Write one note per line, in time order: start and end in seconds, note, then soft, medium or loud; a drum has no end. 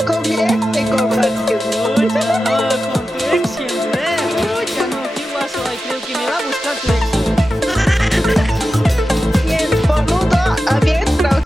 0.00 2.91 A2 medium
0.00 2.91 A3 medium
0.00 2.91 E4 medium
0.00 6.84 C5 medium
0.00 6.85 E5 medium
0.00 closed hi-hat medium
0.00 riser medium
0.00 shaker soft
0.13 closed hi-hat soft
0.13 shaker soft
0.24 open hi-hat loud
0.24 shaker medium
0.37 0.46 A4 medium
0.37 closed hi-hat soft
0.37 shaker soft
0.49 0.56 A3 medium
0.49 closed hi-hat medium
0.49 shaker soft
0.62 0.68 A5 medium
0.62 closed hi-hat soft
0.62 shaker soft
0.74 open hi-hat loud
0.74 shaker medium
0.86 closed hi-hat soft
0.86 shaker soft
0.98 1.05 E5 loud
0.98 closed hi-hat medium
0.98 shaker soft
1.11 1.17 A4 medium
1.11 closed hi-hat soft
1.23 1.33 C5 medium
1.23 open hi-hat loud
1.23 shaker medium
1.36 shaker soft
1.47 1.57 C5 medium
1.47 closed hi-hat medium
1.47 shaker soft
1.60 open hi-hat medium
1.72 open hi-hat loud
1.72 shaker medium
1.85 1.94 A4 medium
1.85 closed hi-hat soft
1.85 shaker soft
1.97 2.03 A3 medium
1.97 closed hi-hat medium
1.97 shaker soft
2.10 2.15 A5 medium
2.10 closed hi-hat soft
2.10 shaker soft
2.21 open hi-hat loud
2.21 shaker medium
2.34 closed hi-hat soft
2.34 shaker soft
2.46 2.52 E5 loud
2.46 closed hi-hat medium
2.46 shaker soft
2.59 2.65 A4 medium
2.59 closed hi-hat soft
2.59 shaker soft
2.70 2.80 C5 medium
2.70 open hi-hat loud
2.70 shaker medium
2.83 closed hi-hat soft
2.83 shaker soft
2.95 6.85 D2 medium
2.95 6.85 D3 medium
2.95 6.85 F4 medium
2.95 3.05 A4 medium
2.95 kick loud
2.95 closed hi-hat medium
2.95 shaker soft
3.08 closed hi-hat soft
3.20 open hi-hat loud
3.20 shaker medium
3.33 3.41 F4 medium
3.33 shaker soft
3.44 3.51 A3 medium
3.44 kick loud
3.44 closed hi-hat medium
3.44 shaker soft
3.57 3.63 D5 medium
3.57 closed hi-hat soft
3.69 open hi-hat loud
3.69 shaker medium
3.82 closed hi-hat soft
3.82 shaker soft
3.93 4.00 C5 loud
3.93 kick loud
3.93 closed hi-hat medium
3.93 shaker soft
4.06 4.12 F4 medium
4.06 closed hi-hat soft
4.06 shaker soft
4.18 4.28 A4 medium
4.18 open hi-hat loud
4.18 shaker medium
4.31 closed hi-hat soft
4.31 shaker soft
4.43 4.52 A4 medium
4.43 kick loud
4.43 closed hi-hat medium
4.43 shaker soft
4.55 closed hi-hat soft
4.55 shaker soft
4.67 open hi-hat loud
4.67 shaker medium
4.80 4.89 F4 medium
4.80 closed hi-hat soft
4.80 shaker soft
4.92 4.98 A3 medium
4.92 kick loud
4.92 closed hi-hat medium
4.92 shaker soft
5.05 5.11 D5 medium
5.05 closed hi-hat soft
5.16 kick loud
5.16 open hi-hat loud
5.16 shaker medium
5.29 closed hi-hat soft
5.29 shaker soft
5.41 5.47 C5 loud
5.41 kick loud
5.41 closed hi-hat medium
5.41 shaker soft
5.54 5.60 F4 medium
5.54 open hi-hat medium
5.66 5.75 A4 medium
5.66 kick loud
5.66 open hi-hat loud
5.66 shaker medium
5.78 closed hi-hat soft
5.78 shaker soft
5.90 6.00 A4 medium
5.90 kick loud
5.90 closed hi-hat medium
5.90 shaker soft
6.03 kick medium
6.03 closed hi-hat soft
6.03 shaker soft
6.15 6.19 D4 medium
6.15 kick loud
6.15 open hi-hat loud
6.15 shaker medium
6.28 6.31 A3 loud
6.28 kick loud
6.28 closed hi-hat soft
6.28 shaker soft
6.39 6.46 A4 medium
6.39 kick loud
6.39 closed hi-hat medium
6.39 shaker soft
6.52 6.56 C5 loud
6.52 kick medium
6.52 closed hi-hat soft
6.52 shaker soft
6.64 kick loud
6.64 open hi-hat loud
6.64 shaker medium
6.77 kick medium
6.77 closed hi-hat soft
6.77 shaker soft
6.88 6.95 A3 medium
6.88 11.43 E4 medium
6.88 10.78 A4 medium
6.88 11.43 C5 medium
6.88 kick loud
6.88 closed hi-hat medium
6.88 crash loud
6.88 shaker soft
7.01 7.07 A5 medium
7.01 closed hi-hat soft
7.13 7.22 A1 loud
7.13 open hi-hat loud
7.13 cowbell medium
7.13 high conga medium
7.13 shaker medium
7.26 7.34 A1 medium
7.26 closed hi-hat medium
7.26 shaker soft
7.38 7.44 E5 loud
7.38 kick loud
7.38 snare loud
7.38 closed hi-hat medium
7.38 shaker soft
7.51 7.59 A1 medium
7.51 7.56 A4 medium
7.51 closed hi-hat soft
7.62 7.72 C5 medium
7.62 open hi-hat loud
7.62 high conga medium
7.62 shaker medium
7.75 7.83 A1 medium
7.75 closed hi-hat medium
7.75 high woodblock medium
7.75 shaker soft
7.87 7.97 C5 medium
7.87 kick loud
7.87 closed hi-hat medium
7.87 shaker soft
8.00 8.08 A2 medium
8.00 closed hi-hat soft
8.00 high woodblock medium
8.00 shaker soft
8.11 8.20 A1 loud
8.11 open hi-hat loud
8.11 shaker medium
8.24 8.32 A1 medium
8.24 8.33 A4 medium
8.24 closed hi-hat medium
8.24 shaker soft
8.36 8.42 A3 medium
8.36 kick loud
8.36 snare loud
8.36 closed hi-hat medium
8.36 cowbell medium
8.36 shaker soft
8.49 8.57 A2 medium
8.49 8.55 A5 medium
8.49 closed hi-hat soft
8.49 shaker soft
8.61 open hi-hat loud
8.61 cowbell medium
8.61 high conga medium
8.61 shaker medium
8.73 8.82 A2 medium
8.73 closed hi-hat medium
8.73 high conga medium
8.73 high woodblock medium
8.73 shaker soft
8.85 8.92 E5 loud
8.85 kick loud
8.85 closed hi-hat medium
8.85 shaker soft
8.98 9.04 A4 medium
8.98 closed hi-hat soft
9.10 9.19 A1 loud
9.10 9.19 C5 medium
9.10 open hi-hat loud
9.10 cowbell medium
9.10 high conga medium
9.10 shaker medium
9.23 9.31 A1 medium
9.23 closed hi-hat medium
9.23 shaker soft
9.34 9.44 C5 medium
9.34 kick loud
9.34 snare loud
9.34 closed hi-hat medium
9.34 shaker soft
9.47 9.55 A1 medium
9.47 open hi-hat medium
9.59 open hi-hat loud
9.59 high conga medium
9.59 shaker medium
9.72 9.80 A1 medium
9.72 9.81 A4 medium
9.72 closed hi-hat medium
9.72 high woodblock medium
9.72 shaker soft
9.84 9.90 A3 medium
9.84 kick loud
9.84 closed hi-hat medium
9.84 shaker soft
9.96 10.04 A2 medium
9.96 10.02 A5 medium
9.96 closed hi-hat soft
9.96 shaker soft
10.08 10.17 A1 loud
10.08 open hi-hat loud
10.08 shaker medium
10.21 10.29 A1 medium
10.21 closed hi-hat medium
10.21 shaker soft
10.33 10.39 E5 loud
10.33 kick loud
10.33 snare loud
10.33 closed hi-hat medium
10.33 shaker soft
10.45 10.54 A2 medium
10.45 10.52 A4 medium
10.45 closed hi-hat soft
10.45 high woodblock medium
10.45 shaker soft
10.57 10.67 C5 medium
10.57 open hi-hat loud
10.57 high conga medium
10.57 shaker medium
10.70 10.78 A2 medium
10.70 closed hi-hat medium
10.70 high conga medium
10.70 high woodblock medium
10.70 shaker soft
10.82 11.43 D3 medium
10.82 11.43 D4 medium
10.82 11.43 F4 medium
10.82 10.92 A4 medium
10.82 kick loud
10.82 closed hi-hat medium
10.82 shaker soft
10.95 closed hi-hat soft
11.06 11.15 D2 loud
11.06 open hi-hat loud
11.06 cowbell medium
11.06 high conga medium
11.06 shaker medium
11.19 11.27 D2 medium
11.19 11.28 F4 medium
11.19 closed hi-hat medium
11.19 shaker soft
11.31 11.38 A3 medium
11.31 kick loud
11.31 snare loud
11.31 closed hi-hat medium
11.31 shaker soft